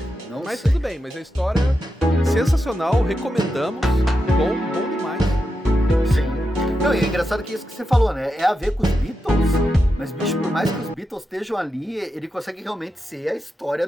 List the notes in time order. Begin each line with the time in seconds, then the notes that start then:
Already playing: B1
0.00 closed hi-hat
0.19 closed hi-hat
0.44 closed hi-hat
0.65 kick, closed hi-hat
0.89 closed hi-hat
1.10 closed hi-hat
1.35 C#2, closed hi-hat
1.55 C#2, snare, closed hi-hat
1.80 snare, closed hi-hat
2.01 E2 E3 B3 C#4 D#4 G#4, closed hi-hat
2.25 E3 B3 C#4 D#4 G#4, closed hi-hat
2.47 kick, closed hi-hat
2.71 closed hi-hat
2.92 F#3 B3 C#4 D#4 A4, kick, closed hi-hat
3.17 closed hi-hat
3.37 snare, closed hi-hat
3.63 closed hi-hat
3.83 B1 F#3 A3 C#4 E4 A4, clap, closed hi-hat
4.08 clap, closed hi-hat
4.27 F#3 A3 C#4 E4 A4, kick, closed hi-hat
4.74 closed hi-hat
4.99 closed hi-hat
5.20 F#1, snare, closed hi-hat
5.65 A1 F#3 A3 C#4 E4 A4, closed hi-hat
5.89 F#3 A3 C#4 E4 B4, kick, closed hi-hat
6.11 kick, closed hi-hat
6.55 F#3 A3 C#4 E4 A4, closed hi-hat
6.79 F#3 A3 C#4 E4 A4, closed hi-hat
7.01 snare, closed hi-hat
7.47 closed hi-hat
7.71 closed hi-hat
7.93 kick, closed hi-hat
8.39 closed hi-hat
8.62 E1, closed hi-hat
8.83 E1, snare, closed hi-hat
9.28 G#1 E3 G#3 B3 D#4 G#4, closed hi-hat
9.53 E3 G#3 B3 D#4 G#4, closed hi-hat
9.74 E1, kick, closed hi-hat
10.19 E3 G#3 B3 D#4 G#4, closed hi-hat
10.43 closed hi-hat
10.65 snare, closed hi-hat